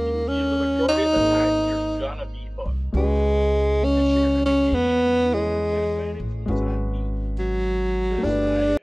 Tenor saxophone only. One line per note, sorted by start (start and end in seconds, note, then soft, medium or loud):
0.00 0.30 A#3 medium
0.28 0.88 C#4 medium
0.88 2.01 D#4 medium
2.96 3.86 G#3 medium
3.84 4.44 C#4 medium
4.46 4.76 C#4 medium
4.74 5.35 B3 medium
5.34 6.20 G#3 medium
7.39 8.26 F#3 medium
8.24 8.77 D4 medium